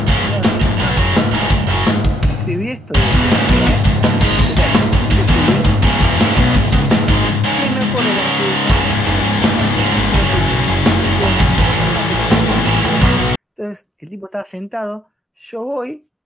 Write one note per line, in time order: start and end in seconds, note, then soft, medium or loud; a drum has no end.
0.08 0.25 C#1 medium
0.08 0.25 C#2 medium
0.08 0.25 G#2 medium
0.08 0.26 C#3 medium
0.08 kick loud
0.08 open hi-hat medium
0.26 0.43 C#1 medium
0.26 0.40 C#2 medium
0.26 0.40 G#2 medium
0.26 open hi-hat medium
0.43 0.60 C#1 medium
0.43 0.58 C#2 medium
0.43 0.58 G#2 medium
0.43 snare loud
0.43 open hi-hat medium
0.61 0.78 C#1 medium
0.61 0.76 C#2 medium
0.61 0.76 G#2 medium
0.61 kick medium
0.61 open hi-hat medium
0.79 0.97 B1 medium
0.79 0.97 B2 medium
0.79 0.97 F#3 loud
0.79 0.97 B3 loud
0.79 open hi-hat medium
0.97 1.14 F#1 medium
0.97 1.15 F#2 medium
0.97 1.15 C#3 medium
0.97 1.15 F#3 medium
0.97 kick medium
0.97 open hi-hat soft
1.15 1.31 C#1 medium
1.15 1.31 C#2 medium
1.15 1.31 G#2 medium
1.15 snare loud
1.15 open hi-hat medium
1.32 1.49 C#1 loud
1.32 1.51 C#2 medium
1.32 1.51 G#2 loud
1.32 1.52 C#3 medium
1.32 open hi-hat medium
1.43 snare soft
1.50 1.67 C#1 medium
1.50 1.66 C#2 medium
1.50 1.66 G#2 medium
1.50 kick medium
1.50 open hi-hat medium
1.67 1.85 F#1 loud
1.67 1.87 F#2 medium
1.67 1.88 C#3 loud
1.67 1.88 F#3 medium
1.67 open hi-hat soft
1.86 2.04 C#1 medium
1.86 2.02 C#2 medium
1.86 2.02 G#2 medium
1.86 snare medium
1.86 open hi-hat medium
2.04 kick medium
2.04 open hi-hat medium
2.23 kick loud
2.23 crash medium
2.94 3.12 C#1 loud
2.94 3.12 C#2 medium
2.94 3.13 G#2 medium
2.94 3.14 C#3 loud
2.94 kick loud
2.94 crash loud
2.94 crash medium
3.12 3.30 E1 loud
3.12 3.30 E2 medium
3.12 3.30 B2 loud
3.12 3.31 E3 loud
3.12 kick loud
3.12 crash medium
3.30 3.48 C#1 loud
3.30 3.48 C#2 medium
3.30 3.48 G#2 loud
3.30 3.49 C#3 loud
3.30 snare loud
3.30 crash medium
3.49 3.66 B1 medium
3.49 3.66 B2 medium
3.49 3.67 F#3 loud
3.49 3.67 B3 loud
3.49 kick loud
3.49 snare soft
3.49 crash medium
3.66 3.84 C#1 medium
3.66 3.82 C#2 medium
3.66 3.82 G#2 medium
3.66 kick medium
3.66 crash medium
3.84 4.02 C#1 medium
3.84 3.99 C#2 medium
3.84 3.99 G#2 medium
3.84 kick medium
3.84 crash medium
4.03 4.20 C#1 medium
4.03 4.18 C#2 medium
4.03 4.18 G#2 medium
4.03 snare loud
4.03 crash medium
4.21 4.38 G#1 medium
4.21 4.38 G#2 medium
4.21 4.38 D#3 medium
4.21 4.39 G#3 medium
4.21 kick medium
4.21 crash medium
4.38 4.56 C#1 medium
4.38 4.53 C#2 medium
4.38 4.53 G#2 medium
4.38 kick medium
4.38 crash medium
4.56 4.73 C#1 loud
4.56 4.74 C#2 medium
4.56 4.73 G#2 medium
4.56 4.75 C#3 loud
4.56 kick loud
4.56 crash medium
4.74 4.92 C#1 medium
4.74 4.89 C#2 medium
4.74 4.89 G#2 medium
4.74 snare loud
4.74 crash medium
4.92 5.09 C#1 medium
4.92 5.07 C#2 medium
4.92 5.07 G#2 medium
4.92 kick loud
4.92 crash medium
5.11 5.28 C#1 medium
5.11 5.25 C#2 medium
5.11 5.25 G#2 medium
5.11 kick medium
5.11 crash medium
5.27 5.45 E1 medium
5.27 5.45 E2 loud
5.27 5.46 B2 loud
5.27 5.46 E3 loud
5.27 kick loud
5.27 crash medium
5.46 5.63 C#1 medium
5.46 5.61 C#2 medium
5.46 5.61 G#2 medium
5.46 snare loud
5.46 crash medium
5.64 5.81 C#1 medium
5.64 5.79 C#2 medium
5.64 5.79 G#2 medium
5.64 kick medium
5.64 crash medium
5.82 5.99 C#1 medium
5.82 6.00 C#2 loud
5.82 6.00 G#2 loud
5.82 6.01 C#3 loud
5.82 kick loud
5.82 crash medium
6.00 6.17 E1 loud
6.00 6.18 E2 medium
6.00 6.18 B2 medium
6.00 6.19 E3 loud
6.00 kick loud
6.00 crash medium
6.19 6.36 C#1 loud
6.19 6.35 C#2 loud
6.19 6.35 G#2 medium
6.19 6.36 C#3 medium
6.19 snare loud
6.19 crash medium
6.35 6.54 B1 loud
6.35 6.53 B2 loud
6.35 6.53 F#3 loud
6.35 6.54 B3 loud
6.35 kick loud
6.35 crash medium
6.39 snare soft
6.55 6.71 C#1 medium
6.55 6.69 C#2 medium
6.55 6.69 G#2 medium
6.55 kick medium
6.55 crash medium
6.72 6.89 C#1 medium
6.72 6.87 C#2 medium
6.72 6.87 G#2 medium
6.72 kick medium
6.72 crash medium
6.90 7.07 C#1 medium
6.90 7.05 C#2 medium
6.90 7.05 G#2 medium
6.90 snare loud
6.90 crash medium
7.08 7.25 G#1 medium
7.08 7.25 G#2 medium
7.08 7.26 D#3 medium
7.08 7.27 G#3 medium
7.08 kick loud
7.08 crash medium
7.26 7.41 C#2 medium
7.26 7.41 G#2 medium
7.44 7.62 C#2 medium
7.44 7.62 G#2 loud
7.44 7.62 C#3 loud
7.64 7.78 C#2 medium
7.64 7.78 G#2 medium
7.81 7.95 C#2 medium
7.81 7.95 G#2 medium
7.96 8.15 E2 medium
7.96 8.15 B2 loud
7.96 8.15 E3 medium
8.16 8.69 C#2 medium
8.16 8.69 G#2 loud
8.16 8.70 C#3 medium
8.69 8.82 C#1 loud
8.69 8.78 C#2 medium
8.69 8.79 G#2 medium
8.69 8.87 C#3 medium
8.69 kick loud
8.69 open hi-hat medium
8.78 8.85 C#2 medium
8.78 8.85 G#2 medium
8.85 9.00 C#1 medium
8.85 8.93 C#2 medium
8.85 8.93 G#2 medium
8.85 open hi-hat medium
8.94 9.01 C#2 medium
8.94 9.01 G#2 medium
9.01 9.08 C#2 medium
9.01 9.09 G#2 medium
9.06 9.18 F#1 loud
9.06 9.15 C#2 medium
9.06 9.16 G#2 medium
9.06 open hi-hat medium
9.16 9.22 C#2 medium
9.16 9.23 G#2 medium
9.23 9.35 C#1 medium
9.23 9.30 C#2 medium
9.23 9.31 G#2 medium
9.23 open hi-hat medium
9.31 9.38 C#2 medium
9.31 9.37 G#2 medium
9.38 9.53 C#1 medium
9.38 9.45 C#2 medium
9.38 9.45 G#2 medium
9.43 9.53 C#2 medium
9.43 9.58 G#2 medium
9.43 snare loud
9.43 open hi-hat medium
9.47 9.54 G#2 medium
9.53 9.61 C#2 medium
9.53 9.62 G#2 medium
9.59 9.71 C#1 medium
9.59 9.68 C#2 medium
9.59 9.68 G#2 medium
9.59 open hi-hat medium
9.68 9.76 C#2 medium
9.68 9.76 G#2 medium
9.77 9.89 C#1 medium
9.77 9.83 C#2 medium
9.77 9.83 G#2 medium
9.77 9.95 C#3 loud
9.77 open hi-hat medium
9.83 9.91 C#2 medium
9.83 9.91 G#2 medium
9.92 9.99 C#2 medium
9.92 9.98 G#2 medium
9.92 10.12 C#3 medium
9.96 10.08 G#1 medium
9.96 10.06 C#2 medium
9.96 10.06 G#2 medium
9.96 snare soft
9.96 open hi-hat medium
10.06 10.13 C#2 medium
10.06 10.15 G#2 medium
10.14 10.26 F#1 loud
10.14 10.21 F#2 medium
10.14 10.22 C#3 medium
10.14 10.31 F#3 loud
10.14 kick medium
10.14 open hi-hat medium
10.21 10.29 F#2 medium
10.21 10.30 C#3 medium
10.29 10.44 F#1 medium
10.29 10.36 F#2 medium
10.29 10.38 C#3 medium
10.33 10.44 F#2 medium
10.33 open hi-hat medium
10.38 10.44 C#3 medium
10.45 10.51 F#2 medium
10.45 10.52 C#3 medium
10.50 10.62 B1 medium
10.50 10.59 F#2 medium
10.50 10.60 C#3 medium
10.50 open hi-hat medium
10.60 10.66 F#2 medium
10.60 10.67 C#3 medium
10.67 10.80 F#1 medium
10.67 10.74 F#2 medium
10.67 10.75 C#3 medium
10.67 open hi-hat medium
10.75 10.82 F#2 medium
10.75 10.83 C#3 medium
10.82 10.90 F#2 medium
10.82 10.91 C#3 medium
10.82 snare loud
10.82 open hi-hat medium
10.87 10.98 F#1 medium
10.87 10.97 F#2 medium
10.91 10.97 C#3 medium
10.97 11.05 F#2 medium
10.97 11.05 C#3 medium
11.04 11.16 F#1 medium
11.04 11.12 F#2 medium
11.04 11.13 C#3 medium
11.04 open hi-hat medium
11.12 11.19 F#2 medium
11.12 11.20 C#3 medium
11.20 11.34 F#1 loud
11.20 11.27 F#2 medium
11.20 11.28 C#3 medium
11.20 11.39 F#3 loud
11.20 open hi-hat medium
11.28 11.34 F#2 medium
11.28 11.35 C#3 medium
11.35 11.42 F#2 medium
11.35 11.43 C#3 medium
11.39 11.52 A#1 medium
11.39 11.56 F#3 medium
11.39 kick medium
11.39 open hi-hat medium
11.43 11.49 F#2 medium
11.43 11.50 C#3 medium
11.50 11.57 F#2 medium
11.50 11.58 C#3 medium
11.58 11.70 A1 loud
11.58 11.64 A2 medium
11.58 11.67 E3 medium
11.58 11.75 A3 loud
11.58 kick loud
11.58 crash loud
11.65 11.72 A2 medium
11.65 11.74 E3 medium
11.73 11.88 A1 medium
11.73 11.81 A2 medium
11.73 11.82 E3 medium
11.73 open hi-hat medium
11.81 11.88 A2 medium
11.81 11.90 E3 medium
11.89 11.95 A2 medium
11.89 11.98 E3 medium
11.94 12.06 C#2 medium
11.94 12.02 A2 medium
11.94 open hi-hat medium
11.98 12.04 E3 medium
12.03 12.10 A2 medium
12.03 12.11 E3 medium
12.12 12.24 A1 medium
12.12 12.19 A2 medium
12.12 12.19 E3 medium
12.12 open hi-hat medium
12.19 12.26 A2 medium
12.19 12.27 E3 medium
12.26 12.33 A2 medium
12.26 12.35 E3 medium
12.30 12.42 A1 loud
12.30 12.41 A2 medium
12.30 snare loud
12.30 open hi-hat medium
12.35 12.41 E3 medium
12.42 12.49 A2 medium
12.42 12.49 E3 medium
12.48 12.60 A1 loud
12.48 12.56 A2 medium
12.48 12.57 E3 medium
12.48 snare soft
12.48 open hi-hat medium
12.57 12.64 A2 medium
12.57 12.64 E3 medium
12.64 12.78 A1 medium
12.64 12.71 A2 medium
12.64 12.71 E3 medium
12.64 12.83 A3 loud
12.64 open hi-hat medium
12.71 12.79 A2 medium
12.71 12.79 E3 medium
12.79 12.86 A2 medium
12.79 12.87 E3 medium
12.79 13.00 A3 medium
12.84 12.96 C#2 loud
12.84 12.93 A2 medium
12.84 12.94 E3 medium
12.84 snare soft
12.84 open hi-hat medium
12.93 13.01 A2 medium
12.93 13.02 E3 medium
13.01 13.13 B1 loud
13.01 13.08 B2 medium
13.01 13.10 F#3 loud
13.01 13.18 B3 loud
13.01 kick loud
13.01 open hi-hat medium
13.09 13.15 B2 medium
13.09 13.17 F#3 medium
13.16 13.31 B1 medium
13.16 13.23 B2 medium
13.16 13.24 F#3 medium
13.20 13.31 B2 medium
13.20 open hi-hat medium
13.25 13.32 F#3 medium
13.32 13.36 B2 medium